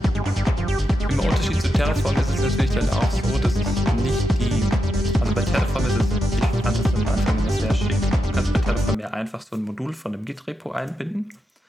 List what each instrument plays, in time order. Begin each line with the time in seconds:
Already playing: ambient pad G3 G4
0.04 acid bass G3, kick, closed hi-hat, shekere
0.15 analog synth bass G1, acid bass G#3, closed hi-hat, shekere
0.26 analog synth bass G1, acid bass D4, clap, open hi-hat
0.36 analog synth bass G1, acid bass G3, closed hi-hat, shekere
0.46 acid bass G#3, kick, clap, closed hi-hat, shekere
0.57 analog synth bass G1, acid bass F3, closed hi-hat, shekere
0.68 analog synth bass G1, acid bass G4, open hi-hat
0.78 analog synth bass G1, closed hi-hat, shekere
0.89 acid bass G3, kick, closed hi-hat, shekere
1.00 analog synth bass G1, acid bass G#3, closed hi-hat, shekere
1.11 analog synth bass G1, acid bass D4, open hi-hat
1.21 analog synth bass G1, acid bass G3, closed hi-hat, shekere
1.31 acid bass G#3, kick, clap, closed hi-hat, shekere
1.43 analog synth bass F1, acid bass G3, closed hi-hat, shekere
1.53 analog synth bass F1, acid bass G3, open hi-hat
1.64 analog synth bass F1, closed hi-hat, shekere
1.74 acid bass G3, kick, closed hi-hat, shekere
1.85 analog synth bass G1, acid bass G#3, clap, closed hi-hat, shekere
1.96 analog synth bass G1, acid bass D4, open hi-hat
2.06 analog synth bass G1, acid bass G3, closed hi-hat, shekere
2.17 acid bass G#3, kick, clap, closed hi-hat, shekere
2.28 analog synth bass G1, acid bass F3, closed hi-hat, shekere
2.38 analog synth bass G1, acid bass G4, open hi-hat
2.49 analog synth bass G1, open hi-hat, shekere
2.60 acid bass G3, kick, closed hi-hat, shekere
2.70 analog synth bass G1, acid bass G#3, closed hi-hat, shekere
2.81 analog synth bass G1, acid bass D4, open hi-hat
2.92 analog synth bass G1, acid bass G3, closed hi-hat, shekere
3.02 acid bass G#3, kick, clap, closed hi-hat, shekere
3.13 analog synth bass A#1, acid bass G3, closed hi-hat, shekere
3.23 analog synth bass A#1, acid bass G3, open hi-hat
3.34 analog synth bass A#1, closed hi-hat, shekere
3.44 acid bass G3, kick, closed hi-hat, shekere
3.55 analog synth bass G1, acid bass G#3, closed hi-hat, shekere
3.66 analog synth bass G1, acid bass D4, clap, open hi-hat
3.76 analog synth bass G1, acid bass G3, closed hi-hat, shekere
3.87 acid bass G#3, kick, clap, closed hi-hat, shekere
3.98 analog synth bass G1, acid bass F3, closed hi-hat, shekere
4.09 analog synth bass G1, acid bass G4, open hi-hat
4.19 analog synth bass G1, closed hi-hat, shekere
4.30 acid bass G3, kick, closed hi-hat, shekere
4.41 analog synth bass G1, acid bass G#3, closed hi-hat, shekere
4.51 analog synth bass G1, acid bass D4, open hi-hat
4.62 analog synth bass G1, acid bass G3, closed hi-hat, shekere
4.72 acid bass G#3, kick, clap, closed hi-hat, shekere
4.83 analog synth bass F1, acid bass G3, closed hi-hat, shekere
4.94 analog synth bass F1, acid bass G3, open hi-hat
5.04 analog synth bass F1, closed hi-hat, shekere
5.14 acid bass G3, kick, closed hi-hat, shekere
5.26 analog synth bass G1, acid bass G#3, clap, closed hi-hat, shekere
5.36 analog synth bass G1, acid bass G3, open hi-hat
5.47 analog synth bass G1, acid bass F3, closed hi-hat, shekere
5.57 acid bass G3, kick, clap, closed hi-hat, shekere
5.68 analog synth bass G1, acid bass G3, closed hi-hat, shekere
5.79 analog synth bass G1, acid bass D4, open hi-hat
5.89 analog synth bass G1, acid bass G4, open hi-hat, shekere
6.00 acid bass G3, ambient pad D4, kick, closed hi-hat, shekere
6.10 analog synth bass G1, acid bass G#3, closed hi-hat, shekere
6.21 analog synth bass G1, acid bass D4, open hi-hat
6.32 analog synth bass G1, acid bass G3, closed hi-hat, shekere
6.42 acid bass G#3, kick, clap, closed hi-hat, shekere
6.53 analog synth bass A#1, acid bass G3, closed hi-hat, shekere
6.64 analog synth bass A#1, acid bass G3, open hi-hat
6.74 analog synth bass A#1, closed hi-hat, shekere
6.85 acid bass G4, kick, closed hi-hat, shekere
6.96 analog synth bass G1, acid bass G#3, closed hi-hat, shekere
7.06 analog synth bass G1, acid bass D4, clap, open hi-hat
7.17 analog synth bass G1, acid bass G3, closed hi-hat, shekere
7.28 acid bass G#3, kick, clap, closed hi-hat, shekere
7.38 analog synth bass G1, acid bass F3, closed hi-hat, shekere
7.49 analog synth bass G1, acid bass G4, open hi-hat
7.59 analog synth bass G1, closed hi-hat, shekere
7.70 acid bass G3, kick, closed hi-hat, shekere
7.81 analog synth bass G1, acid bass G#3, closed hi-hat, shekere
7.92 analog synth bass G1, acid bass D4, open hi-hat
8.02 analog synth bass G1, acid bass G3, closed hi-hat, shekere
8.13 acid bass G#3, kick, clap, closed hi-hat, shekere
8.23 analog synth bass F1, acid bass G3, closed hi-hat, shekere
8.34 analog synth bass F1, acid bass G3, open hi-hat
8.45 analog synth bass F1, closed hi-hat, shekere
8.55 acid bass G4, kick, closed hi-hat, shekere
8.66 analog synth bass G1, acid bass G#3, clap, closed hi-hat, shekere
8.77 analog synth bass G1, acid bass D4, open hi-hat
8.87 analog synth bass G1, acid bass G3, closed hi-hat, shekere